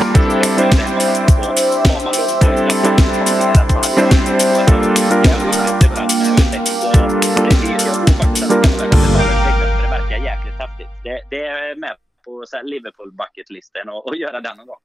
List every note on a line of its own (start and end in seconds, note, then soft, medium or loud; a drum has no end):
0.00 0.11 G3 medium
0.00 0.11 A#3 medium
0.00 0.12 D4 medium
0.00 0.12 F4 medium
0.00 0.12 A#4 loud
0.00 0.11 F5 medium
0.00 0.13 A5 medium
0.00 2.37 D6 medium
0.00 muted clean electric guitar stroke loud
0.00 tambourine soft
0.14 0.54 G3 medium
0.14 0.54 C4 medium
0.14 0.54 D4 medium
0.14 0.55 E4 medium
0.14 0.55 A4 medium
0.14 4.64 C5 medium
0.14 4.64 E5 medium
0.14 8.88 G5 medium
0.14 kick loud
0.14 closed hi-hat medium
0.14 shaker soft
0.30 shaker soft
0.43 finger snap medium
0.43 open hi-hat loud
0.43 shaker medium
0.57 2.37 G3 medium
0.57 2.38 C4 medium
0.57 2.38 D4 medium
0.57 2.38 E4 medium
0.57 2.38 C5 medium
0.57 closed hi-hat soft
0.57 shaker soft
0.72 kick loud
0.72 snare loud
0.72 closed hi-hat medium
0.72 shaker soft
0.87 shaker soft
1.00 open hi-hat medium
1.00 shaker medium
1.15 closed hi-hat soft
1.15 shaker soft
1.28 kick loud
1.28 closed hi-hat medium
1.28 shaker soft
1.43 closed hi-hat soft
1.43 shaker soft
1.57 open hi-hat loud
1.57 shaker medium
1.72 shaker soft
1.85 kick loud
1.85 snare loud
1.85 closed hi-hat medium
1.85 shaker soft
2.00 closed hi-hat soft
2.00 shaker soft
2.13 open hi-hat medium
2.13 shaker medium
2.28 shaker soft
2.41 2.81 G3 medium
2.41 2.81 C4 medium
2.41 2.81 D4 medium
2.41 2.81 E4 medium
2.41 2.81 A4 medium
2.41 4.66 C6 medium
2.41 kick loud
2.41 closed hi-hat medium
2.41 shaker soft
2.57 shaker soft
2.70 finger snap medium
2.70 open hi-hat loud
2.70 shaker medium
2.83 3.94 G3 medium
2.83 3.94 C4 medium
2.83 3.95 D4 medium
2.83 3.95 E4 medium
2.83 3.95 A4 medium
2.83 closed hi-hat medium
2.83 shaker soft
2.98 kick loud
2.98 snare loud
2.98 closed hi-hat medium
2.98 shaker soft
3.13 shaker soft
3.26 open hi-hat medium
3.26 shaker medium
3.41 closed hi-hat medium
3.41 shaker soft
3.55 kick loud
3.55 closed hi-hat medium
3.55 shaker soft
3.69 kick medium
3.69 closed hi-hat soft
3.69 shaker soft
3.83 open hi-hat loud
3.83 shaker medium
3.96 4.64 G3 medium
3.96 4.64 C4 medium
3.96 4.64 D4 medium
3.96 4.65 E4 medium
3.96 4.65 C5 loud
3.96 shaker soft
4.11 kick loud
4.11 snare loud
4.11 closed hi-hat medium
4.11 shaker soft
4.26 closed hi-hat soft
4.26 shaker soft
4.39 open hi-hat medium
4.39 shaker medium
4.55 shaker soft
4.67 5.07 G3 medium
4.67 5.07 A#3 medium
4.67 8.88 A#3 medium
4.67 5.07 D4 medium
4.67 5.07 F4 medium
4.67 5.07 A4 loud
4.67 8.88 F5 medium
4.67 8.88 D6 medium
4.67 kick loud
4.67 closed hi-hat medium
4.67 shaker soft
4.83 shaker soft
4.96 finger snap medium
4.96 open hi-hat loud
4.96 shaker medium
5.10 6.90 G3 medium
5.10 6.90 A#3 medium
5.10 6.91 D4 medium
5.10 6.91 F4 medium
5.10 6.91 A#4 medium
5.10 closed hi-hat medium
5.10 shaker soft
5.24 kick loud
5.24 snare loud
5.24 closed hi-hat medium
5.24 shaker soft
5.39 shaker soft
5.53 open hi-hat medium
5.53 shaker medium
5.67 closed hi-hat medium
5.67 shaker soft
5.81 kick loud
5.81 closed hi-hat medium
5.81 shaker soft
5.96 closed hi-hat soft
5.96 shaker soft
6.09 open hi-hat loud
6.09 shaker medium
6.24 shaker soft
6.37 kick loud
6.37 snare loud
6.37 closed hi-hat medium
6.37 shaker soft
6.52 closed hi-hat soft
6.52 shaker soft
6.66 open hi-hat medium
6.66 shaker medium
6.81 shaker soft
6.93 7.33 G3 medium
6.93 7.33 A#3 medium
6.93 7.33 D4 medium
6.93 7.34 F4 medium
6.93 7.34 A4 medium
6.93 kick loud
6.93 closed hi-hat medium
6.93 shaker soft
7.09 shaker soft
7.22 finger snap medium
7.22 open hi-hat loud
7.22 shaker medium
7.36 8.47 G3 medium
7.36 8.47 A#3 medium
7.36 8.47 D4 medium
7.36 8.48 F4 medium
7.36 8.48 A4 medium
7.36 finger snap medium
7.36 closed hi-hat medium
7.36 shaker soft
7.51 kick loud
7.51 snare loud
7.51 closed hi-hat medium
7.51 shaker soft
7.65 closed hi-hat soft
7.65 shaker soft
7.79 open hi-hat medium
7.79 shaker medium
7.94 closed hi-hat medium
7.94 shaker soft
8.07 kick loud
8.07 snare medium
8.07 closed hi-hat medium
8.07 shaker soft
8.22 kick medium
8.22 closed hi-hat soft
8.22 shaker soft
8.35 open hi-hat loud
8.35 shaker medium
8.49 8.89 G3 medium
8.49 8.90 A#3 medium
8.49 8.91 D4 medium
8.49 8.91 F4 medium
8.49 8.93 A#4 medium
8.49 closed hi-hat soft
8.49 shaker soft
8.64 kick loud
8.64 snare loud
8.64 closed hi-hat medium
8.64 shaker soft
8.79 closed hi-hat soft
8.79 shaker soft
8.91 9.19 G1 medium
8.91 9.13 G3 medium
8.91 9.13 A#3 medium
8.91 9.13 D4 medium
8.91 9.14 F4 medium
8.91 9.14 A4 medium
8.91 9.19 A#4 medium
8.91 9.19 F5 medium
8.91 9.19 G5 medium
8.91 9.19 D6 medium
8.91 kick loud
8.91 crash medium
8.91 impact medium